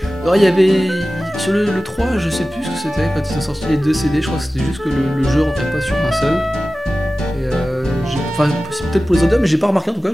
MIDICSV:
0, 0, Header, 1, 6, 480
1, 0, Start_track
1, 0, Key_signature, -1, "minor"
1, 0, Tempo, 325027
1, 44, Time_signature, 3, 2, 24, 8
1, 13975, End_track
2, 0, Start_track
2, 0, Title_t, "Clarinet"
2, 0, Program_c, 0, 71
2, 0, Note_on_c, 0, 69, 71
2, 770, Note_off_c, 0, 69, 0
2, 1314, Note_on_c, 0, 72, 83
2, 1790, Note_on_c, 0, 76, 92
2, 1812, Note_off_c, 0, 72, 0
2, 1967, Note_on_c, 0, 74, 89
2, 1990, Note_off_c, 0, 76, 0
2, 2414, Note_off_c, 0, 74, 0
2, 2423, Note_on_c, 0, 69, 81
2, 2929, Note_on_c, 0, 72, 84
2, 2951, Note_off_c, 0, 69, 0
2, 3205, Note_on_c, 0, 74, 75
2, 3227, Note_off_c, 0, 72, 0
2, 3886, Note_off_c, 0, 74, 0
2, 4209, Note_on_c, 0, 74, 79
2, 4874, Note_on_c, 0, 70, 78
2, 4896, Note_off_c, 0, 74, 0
2, 5345, Note_off_c, 0, 70, 0
2, 5365, Note_on_c, 0, 69, 77
2, 5642, Note_on_c, 0, 67, 70
2, 5664, Note_off_c, 0, 69, 0
2, 6592, Note_off_c, 0, 67, 0
2, 7076, Note_on_c, 0, 69, 95
2, 7775, Note_on_c, 0, 74, 96
2, 7797, Note_off_c, 0, 69, 0
2, 8239, Note_on_c, 0, 72, 98
2, 8261, Note_off_c, 0, 74, 0
2, 8726, Note_on_c, 0, 74, 111
2, 8748, Note_off_c, 0, 72, 0
2, 8997, Note_off_c, 0, 74, 0
2, 9026, Note_on_c, 0, 76, 110
2, 9955, Note_on_c, 0, 74, 92
2, 9977, Note_off_c, 0, 76, 0
2, 10619, Note_off_c, 0, 74, 0
2, 10630, Note_on_c, 0, 70, 77
2, 11067, Note_off_c, 0, 70, 0
2, 11098, Note_on_c, 0, 69, 90
2, 11226, Note_off_c, 0, 69, 0
2, 11392, Note_on_c, 0, 67, 70
2, 12285, Note_off_c, 0, 67, 0
2, 12849, Note_on_c, 0, 69, 80
2, 13280, Note_off_c, 0, 69, 0
2, 13510, Note_on_c, 0, 74, 84
2, 13975, Note_off_c, 0, 74, 0
2, 13975, End_track
3, 0, Start_track
3, 0, Title_t, "Violin"
3, 0, Program_c, 1, 40
3, 322, Note_on_c, 1, 65, 74
3, 511, Note_on_c, 1, 69, 86
3, 533, Note_off_c, 1, 65, 0
3, 794, Note_on_c, 1, 62, 74
3, 816, Note_off_c, 1, 69, 0
3, 1142, Note_off_c, 1, 62, 0
3, 3710, Note_on_c, 1, 65, 66
3, 3879, Note_off_c, 1, 65, 0
3, 3888, Note_on_c, 1, 69, 88
3, 4338, Note_off_c, 1, 69, 0
3, 11853, Note_on_c, 1, 65, 88
3, 12046, Note_on_c, 1, 70, 104
3, 12068, Note_off_c, 1, 65, 0
3, 12671, Note_off_c, 1, 70, 0
3, 13975, End_track
4, 0, Start_track
4, 0, Title_t, "Steel-string acoustic guitar"
4, 0, Program_c, 2, 25
4, 2945, Note_on_c, 2, 57, 60
4, 2951, Note_on_c, 2, 65, 69
4, 3236, Note_off_c, 2, 57, 0
4, 3239, Note_off_c, 2, 65, 0
4, 3415, Note_on_c, 2, 57, 77
4, 3423, Note_on_c, 2, 65, 84
4, 3574, Note_off_c, 2, 57, 0
4, 3578, Note_off_c, 2, 65, 0
4, 3902, Note_on_c, 2, 57, 76
4, 3903, Note_on_c, 2, 65, 74
4, 4057, Note_off_c, 2, 57, 0
4, 4058, Note_off_c, 2, 65, 0
4, 7246, Note_on_c, 2, 57, 64
4, 7254, Note_on_c, 2, 65, 73
4, 7546, Note_off_c, 2, 57, 0
4, 7550, Note_off_c, 2, 65, 0
4, 7730, Note_on_c, 2, 57, 89
4, 7741, Note_on_c, 2, 65, 108
4, 7891, Note_off_c, 2, 57, 0
4, 7896, Note_off_c, 2, 65, 0
4, 8212, Note_on_c, 2, 57, 81
4, 8226, Note_on_c, 2, 65, 97
4, 8372, Note_off_c, 2, 57, 0
4, 8379, Note_off_c, 2, 65, 0
4, 13975, End_track
5, 0, Start_track
5, 0, Title_t, "Steel-string acoustic guitar"
5, 0, Program_c, 3, 25
5, 44, Note_on_c, 3, 53, 55
5, 45, Note_on_c, 3, 50, 53
5, 49, Note_on_c, 3, 60, 53
5, 57, Note_on_c, 3, 62, 65
5, 57, Note_on_c, 3, 69, 61
5, 341, Note_off_c, 3, 53, 0
5, 342, Note_off_c, 3, 50, 0
5, 344, Note_off_c, 3, 60, 0
5, 348, Note_off_c, 3, 62, 0
5, 348, Note_off_c, 3, 69, 0
5, 514, Note_on_c, 3, 50, 66
5, 523, Note_on_c, 3, 53, 64
5, 528, Note_on_c, 3, 62, 74
5, 529, Note_on_c, 3, 60, 67
5, 534, Note_on_c, 3, 69, 77
5, 680, Note_off_c, 3, 50, 0
5, 684, Note_off_c, 3, 53, 0
5, 687, Note_off_c, 3, 60, 0
5, 687, Note_off_c, 3, 62, 0
5, 690, Note_off_c, 3, 69, 0
5, 997, Note_on_c, 3, 50, 74
5, 1002, Note_on_c, 3, 53, 83
5, 1003, Note_on_c, 3, 60, 86
5, 1008, Note_on_c, 3, 69, 88
5, 1013, Note_on_c, 3, 62, 83
5, 1162, Note_off_c, 3, 50, 0
5, 1164, Note_off_c, 3, 53, 0
5, 1165, Note_off_c, 3, 60, 0
5, 1167, Note_off_c, 3, 69, 0
5, 1170, Note_off_c, 3, 62, 0
5, 1483, Note_on_c, 3, 50, 52
5, 1487, Note_on_c, 3, 55, 55
5, 1498, Note_on_c, 3, 62, 52
5, 1500, Note_on_c, 3, 64, 57
5, 1504, Note_on_c, 3, 69, 65
5, 1783, Note_off_c, 3, 50, 0
5, 1785, Note_off_c, 3, 55, 0
5, 1791, Note_off_c, 3, 62, 0
5, 1792, Note_off_c, 3, 64, 0
5, 1794, Note_off_c, 3, 69, 0
5, 1974, Note_on_c, 3, 55, 78
5, 1976, Note_on_c, 3, 50, 74
5, 1980, Note_on_c, 3, 64, 86
5, 1981, Note_on_c, 3, 62, 81
5, 1987, Note_on_c, 3, 69, 68
5, 2132, Note_off_c, 3, 55, 0
5, 2133, Note_off_c, 3, 50, 0
5, 2135, Note_off_c, 3, 62, 0
5, 2135, Note_off_c, 3, 64, 0
5, 2138, Note_off_c, 3, 69, 0
5, 2452, Note_on_c, 3, 50, 84
5, 2457, Note_on_c, 3, 55, 80
5, 2460, Note_on_c, 3, 64, 87
5, 2464, Note_on_c, 3, 62, 74
5, 2469, Note_on_c, 3, 69, 93
5, 2611, Note_off_c, 3, 50, 0
5, 2614, Note_off_c, 3, 55, 0
5, 2615, Note_off_c, 3, 64, 0
5, 2617, Note_off_c, 3, 62, 0
5, 2620, Note_off_c, 3, 69, 0
5, 2937, Note_on_c, 3, 50, 58
5, 2941, Note_on_c, 3, 53, 56
5, 2943, Note_on_c, 3, 60, 60
5, 2947, Note_on_c, 3, 62, 60
5, 2949, Note_on_c, 3, 69, 59
5, 3232, Note_off_c, 3, 50, 0
5, 3234, Note_off_c, 3, 53, 0
5, 3235, Note_off_c, 3, 60, 0
5, 3237, Note_off_c, 3, 62, 0
5, 3238, Note_off_c, 3, 69, 0
5, 3421, Note_on_c, 3, 50, 55
5, 3421, Note_on_c, 3, 53, 72
5, 3425, Note_on_c, 3, 60, 73
5, 3426, Note_on_c, 3, 62, 64
5, 3435, Note_on_c, 3, 69, 69
5, 3577, Note_off_c, 3, 50, 0
5, 3577, Note_off_c, 3, 53, 0
5, 3578, Note_off_c, 3, 60, 0
5, 3579, Note_off_c, 3, 62, 0
5, 3584, Note_off_c, 3, 69, 0
5, 3908, Note_on_c, 3, 50, 73
5, 3914, Note_on_c, 3, 53, 78
5, 3917, Note_on_c, 3, 60, 77
5, 3919, Note_on_c, 3, 69, 85
5, 3923, Note_on_c, 3, 62, 79
5, 4060, Note_off_c, 3, 50, 0
5, 4063, Note_off_c, 3, 53, 0
5, 4065, Note_off_c, 3, 60, 0
5, 4066, Note_off_c, 3, 69, 0
5, 4068, Note_off_c, 3, 62, 0
5, 4380, Note_on_c, 3, 50, 61
5, 4394, Note_on_c, 3, 62, 69
5, 4395, Note_on_c, 3, 53, 63
5, 4397, Note_on_c, 3, 58, 56
5, 4398, Note_on_c, 3, 67, 65
5, 4674, Note_off_c, 3, 50, 0
5, 4681, Note_off_c, 3, 53, 0
5, 4681, Note_off_c, 3, 62, 0
5, 4683, Note_off_c, 3, 58, 0
5, 4683, Note_off_c, 3, 67, 0
5, 4859, Note_on_c, 3, 50, 68
5, 4867, Note_on_c, 3, 53, 69
5, 4875, Note_on_c, 3, 58, 82
5, 4877, Note_on_c, 3, 62, 81
5, 4882, Note_on_c, 3, 67, 82
5, 5016, Note_off_c, 3, 50, 0
5, 5020, Note_off_c, 3, 53, 0
5, 5024, Note_off_c, 3, 58, 0
5, 5025, Note_off_c, 3, 62, 0
5, 5028, Note_off_c, 3, 67, 0
5, 5336, Note_on_c, 3, 50, 80
5, 5342, Note_on_c, 3, 53, 85
5, 5342, Note_on_c, 3, 58, 86
5, 5345, Note_on_c, 3, 62, 87
5, 5349, Note_on_c, 3, 67, 96
5, 5495, Note_off_c, 3, 50, 0
5, 5498, Note_off_c, 3, 53, 0
5, 5498, Note_off_c, 3, 58, 0
5, 5499, Note_off_c, 3, 62, 0
5, 5501, Note_off_c, 3, 67, 0
5, 5818, Note_on_c, 3, 48, 60
5, 5819, Note_on_c, 3, 55, 56
5, 5823, Note_on_c, 3, 58, 65
5, 5823, Note_on_c, 3, 64, 73
5, 5828, Note_on_c, 3, 67, 63
5, 6113, Note_off_c, 3, 48, 0
5, 6113, Note_off_c, 3, 55, 0
5, 6115, Note_off_c, 3, 58, 0
5, 6115, Note_off_c, 3, 64, 0
5, 6118, Note_off_c, 3, 67, 0
5, 6300, Note_on_c, 3, 58, 75
5, 6302, Note_on_c, 3, 48, 76
5, 6305, Note_on_c, 3, 55, 85
5, 6308, Note_on_c, 3, 64, 83
5, 6314, Note_on_c, 3, 67, 95
5, 6457, Note_off_c, 3, 48, 0
5, 6457, Note_off_c, 3, 58, 0
5, 6459, Note_off_c, 3, 55, 0
5, 6461, Note_off_c, 3, 64, 0
5, 6463, Note_off_c, 3, 67, 0
5, 6764, Note_on_c, 3, 48, 84
5, 6773, Note_on_c, 3, 55, 81
5, 6773, Note_on_c, 3, 58, 92
5, 6778, Note_on_c, 3, 67, 94
5, 6779, Note_on_c, 3, 64, 100
5, 6929, Note_off_c, 3, 48, 0
5, 6933, Note_off_c, 3, 55, 0
5, 6933, Note_off_c, 3, 58, 0
5, 6936, Note_off_c, 3, 64, 0
5, 6936, Note_off_c, 3, 67, 0
5, 7245, Note_on_c, 3, 50, 70
5, 7250, Note_on_c, 3, 60, 65
5, 7254, Note_on_c, 3, 53, 69
5, 7256, Note_on_c, 3, 62, 59
5, 7264, Note_on_c, 3, 69, 75
5, 7546, Note_off_c, 3, 50, 0
5, 7548, Note_off_c, 3, 60, 0
5, 7550, Note_off_c, 3, 53, 0
5, 7551, Note_off_c, 3, 62, 0
5, 7555, Note_off_c, 3, 69, 0
5, 7739, Note_on_c, 3, 50, 88
5, 7743, Note_on_c, 3, 53, 87
5, 7745, Note_on_c, 3, 60, 85
5, 7746, Note_on_c, 3, 69, 91
5, 7754, Note_on_c, 3, 62, 87
5, 7895, Note_off_c, 3, 50, 0
5, 7898, Note_off_c, 3, 53, 0
5, 7899, Note_off_c, 3, 60, 0
5, 7899, Note_off_c, 3, 69, 0
5, 7903, Note_off_c, 3, 62, 0
5, 8215, Note_on_c, 3, 50, 86
5, 8215, Note_on_c, 3, 53, 90
5, 8217, Note_on_c, 3, 62, 92
5, 8223, Note_on_c, 3, 69, 101
5, 8225, Note_on_c, 3, 60, 81
5, 8373, Note_off_c, 3, 50, 0
5, 8373, Note_off_c, 3, 53, 0
5, 8374, Note_off_c, 3, 62, 0
5, 8377, Note_off_c, 3, 69, 0
5, 8378, Note_off_c, 3, 60, 0
5, 8704, Note_on_c, 3, 50, 59
5, 8705, Note_on_c, 3, 55, 64
5, 8706, Note_on_c, 3, 62, 59
5, 8709, Note_on_c, 3, 69, 64
5, 8710, Note_on_c, 3, 64, 64
5, 8995, Note_off_c, 3, 50, 0
5, 8995, Note_off_c, 3, 55, 0
5, 8996, Note_off_c, 3, 62, 0
5, 8997, Note_off_c, 3, 69, 0
5, 8998, Note_off_c, 3, 64, 0
5, 9162, Note_on_c, 3, 50, 70
5, 9173, Note_on_c, 3, 55, 74
5, 9178, Note_on_c, 3, 62, 85
5, 9179, Note_on_c, 3, 64, 75
5, 9187, Note_on_c, 3, 69, 80
5, 9326, Note_off_c, 3, 50, 0
5, 9332, Note_off_c, 3, 55, 0
5, 9334, Note_off_c, 3, 62, 0
5, 9335, Note_off_c, 3, 64, 0
5, 9339, Note_off_c, 3, 69, 0
5, 9649, Note_on_c, 3, 50, 78
5, 9651, Note_on_c, 3, 55, 85
5, 9652, Note_on_c, 3, 62, 81
5, 9661, Note_on_c, 3, 64, 90
5, 9663, Note_on_c, 3, 69, 95
5, 9809, Note_off_c, 3, 50, 0
5, 9811, Note_off_c, 3, 55, 0
5, 9811, Note_off_c, 3, 62, 0
5, 9815, Note_off_c, 3, 64, 0
5, 9817, Note_off_c, 3, 69, 0
5, 10133, Note_on_c, 3, 50, 63
5, 10133, Note_on_c, 3, 53, 58
5, 10138, Note_on_c, 3, 58, 61
5, 10140, Note_on_c, 3, 62, 64
5, 10143, Note_on_c, 3, 67, 65
5, 10428, Note_off_c, 3, 50, 0
5, 10428, Note_off_c, 3, 53, 0
5, 10430, Note_off_c, 3, 58, 0
5, 10432, Note_off_c, 3, 62, 0
5, 10433, Note_off_c, 3, 67, 0
5, 10606, Note_on_c, 3, 50, 72
5, 10610, Note_on_c, 3, 53, 85
5, 10616, Note_on_c, 3, 58, 89
5, 10619, Note_on_c, 3, 62, 80
5, 10620, Note_on_c, 3, 67, 93
5, 10767, Note_off_c, 3, 50, 0
5, 10769, Note_off_c, 3, 53, 0
5, 10773, Note_off_c, 3, 58, 0
5, 10774, Note_off_c, 3, 62, 0
5, 10774, Note_off_c, 3, 67, 0
5, 11094, Note_on_c, 3, 50, 85
5, 11099, Note_on_c, 3, 58, 84
5, 11101, Note_on_c, 3, 53, 94
5, 11105, Note_on_c, 3, 67, 88
5, 11108, Note_on_c, 3, 62, 92
5, 11251, Note_off_c, 3, 50, 0
5, 11254, Note_off_c, 3, 53, 0
5, 11254, Note_off_c, 3, 58, 0
5, 11256, Note_off_c, 3, 67, 0
5, 11258, Note_off_c, 3, 62, 0
5, 11583, Note_on_c, 3, 50, 59
5, 11586, Note_on_c, 3, 53, 63
5, 11592, Note_on_c, 3, 58, 68
5, 11592, Note_on_c, 3, 69, 64
5, 11594, Note_on_c, 3, 62, 73
5, 11872, Note_off_c, 3, 50, 0
5, 11874, Note_off_c, 3, 53, 0
5, 11877, Note_off_c, 3, 58, 0
5, 11877, Note_off_c, 3, 69, 0
5, 11878, Note_off_c, 3, 62, 0
5, 12062, Note_on_c, 3, 53, 87
5, 12065, Note_on_c, 3, 50, 78
5, 12072, Note_on_c, 3, 58, 81
5, 12072, Note_on_c, 3, 62, 83
5, 12077, Note_on_c, 3, 69, 78
5, 12215, Note_off_c, 3, 53, 0
5, 12216, Note_off_c, 3, 50, 0
5, 12219, Note_off_c, 3, 62, 0
5, 12220, Note_off_c, 3, 58, 0
5, 12222, Note_off_c, 3, 69, 0
5, 12548, Note_on_c, 3, 53, 95
5, 12550, Note_on_c, 3, 50, 90
5, 12556, Note_on_c, 3, 62, 105
5, 12559, Note_on_c, 3, 58, 86
5, 12559, Note_on_c, 3, 69, 97
5, 12697, Note_off_c, 3, 53, 0
5, 12698, Note_off_c, 3, 50, 0
5, 12701, Note_off_c, 3, 62, 0
5, 12703, Note_off_c, 3, 58, 0
5, 12703, Note_off_c, 3, 69, 0
5, 13016, Note_on_c, 3, 51, 57
5, 13021, Note_on_c, 3, 55, 66
5, 13024, Note_on_c, 3, 58, 64
5, 13030, Note_on_c, 3, 62, 81
5, 13031, Note_on_c, 3, 67, 72
5, 13308, Note_off_c, 3, 51, 0
5, 13310, Note_off_c, 3, 55, 0
5, 13312, Note_off_c, 3, 58, 0
5, 13315, Note_off_c, 3, 62, 0
5, 13315, Note_off_c, 3, 67, 0
5, 13508, Note_on_c, 3, 51, 81
5, 13512, Note_on_c, 3, 58, 85
5, 13514, Note_on_c, 3, 55, 89
5, 13517, Note_on_c, 3, 67, 94
5, 13518, Note_on_c, 3, 62, 80
5, 13656, Note_off_c, 3, 51, 0
5, 13659, Note_off_c, 3, 58, 0
5, 13660, Note_off_c, 3, 55, 0
5, 13661, Note_off_c, 3, 62, 0
5, 13661, Note_off_c, 3, 67, 0
5, 13975, End_track
6, 0, Start_track
6, 0, Title_t, "Upright bass"
6, 0, Program_c, 4, 32
6, 31, Note_on_c, 4, 38, 84
6, 1192, Note_off_c, 4, 38, 0
6, 1477, Note_on_c, 4, 33, 75
6, 2637, Note_off_c, 4, 33, 0
6, 2924, Note_on_c, 4, 38, 80
6, 4081, Note_off_c, 4, 38, 0
6, 4374, Note_on_c, 4, 31, 91
6, 5527, Note_off_c, 4, 31, 0
6, 5808, Note_on_c, 4, 36, 78
6, 6963, Note_off_c, 4, 36, 0
6, 7244, Note_on_c, 4, 38, 92
6, 7632, Note_off_c, 4, 38, 0
6, 7724, Note_on_c, 4, 36, 78
6, 8136, Note_off_c, 4, 36, 0
6, 8198, Note_on_c, 4, 34, 76
6, 8613, Note_off_c, 4, 34, 0
6, 8682, Note_on_c, 4, 33, 87
6, 9837, Note_off_c, 4, 33, 0
6, 10129, Note_on_c, 4, 31, 91
6, 11281, Note_off_c, 4, 31, 0
6, 11563, Note_on_c, 4, 34, 86
6, 12716, Note_off_c, 4, 34, 0
6, 13002, Note_on_c, 4, 39, 96
6, 13388, Note_off_c, 4, 39, 0
6, 13481, Note_on_c, 4, 36, 87
6, 13891, Note_off_c, 4, 36, 0
6, 13975, End_track
0, 0, End_of_file